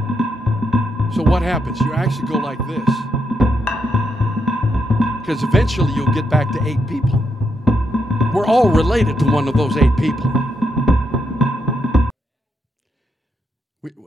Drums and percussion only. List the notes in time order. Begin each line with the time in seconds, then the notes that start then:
0.09 taiko high, high woodblock
0.19 taiko high, high woodblock
0.46 taiko low-mid, high woodblock
0.62 taiko high, high woodblock
0.73 taiko low-mid, taiko high, high woodblock
0.99 taiko low-mid, high woodblock
1.16 taiko high
1.26 taiko, taiko mid, taiko high, high woodblock
1.53 taiko mid, high woodblock
1.70 taiko high, high woodblock
1.80 taiko mid, taiko high, high woodblock
1.96 taiko mid
2.07 taiko mid, high woodblock
2.23 taiko high, high woodblock
2.34 taiko high, high woodblock
2.60 taiko mid, high woodblock
2.76 taiko high, high woodblock
2.87 taiko mid, taiko high, high woodblock
3.14 taiko mid, high woodblock
3.30 taiko high, high woodblock
3.41 taiko, taiko low-mid, taiko high, high woodblock
3.67 taiko rim, high woodblock
3.84 taiko high, high woodblock
3.94 taiko low-mid, taiko high, high woodblock
4.20 taiko low-mid, high woodblock
4.37 taiko high
4.48 taiko high, high woodblock
4.63 taiko low-mid
4.74 taiko, high woodblock
4.90 taiko low-mid, taiko high, high woodblock
5.00 taiko high, high woodblock
5.28 high woodblock
5.43 taiko high, high woodblock
5.54 taiko, taiko low-mid, taiko mid, taiko high, high woodblock
5.80 taiko low-mid, taiko mid, high woodblock
5.96 taiko high, high woodblock
6.07 taiko low-mid, taiko mid, taiko high, high woodblock
6.33 taiko low-mid, taiko mid, high woodblock
6.49 taiko high, high woodblock
6.60 taiko low-mid, taiko mid
6.76 taiko low-mid, taiko mid
7.03 taiko low-mid, taiko mid
7.13 taiko low-mid, taiko mid
7.41 taiko low-mid, taiko mid
7.67 taiko, taiko low-mid, taiko high, high woodblock
7.94 taiko high, high woodblock
8.10 taiko low-mid, taiko high, high woodblock
8.21 taiko low-mid, taiko high, high woodblock
8.48 taiko high, high woodblock
8.64 taiko low-mid, taiko high, high woodblock
8.74 taiko, taiko low-mid, taiko high, high woodblock
9.01 taiko low-mid, taiko high, high woodblock
9.17 taiko high, high woodblock
9.28 taiko low-mid, taiko high, high woodblock
9.55 taiko low-mid, taiko high, high woodblock
9.71 taiko high, high woodblock
9.81 taiko, taiko mid, taiko high, high woodblock
10.08 taiko high, high woodblock
10.24 taiko mid, taiko high, high woodblock
10.34 taiko mid, taiko high, high woodblock
10.62 taiko high, high woodblock
10.77 taiko mid, taiko high, high woodblock
10.87 taiko, taiko mid, taiko high, high woodblock
11.14 taiko mid, taiko high, high woodblock
11.31 taiko high
11.41 taiko mid, taiko high, high woodblock
11.67 taiko mid, taiko high, high woodblock
11.84 taiko high, high woodblock
11.94 taiko, taiko low-mid, taiko high, high woodblock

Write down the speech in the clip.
So what happens? You actually go like this. Because eventually you'll get back to eight people. We're all related to one of those eight people. We,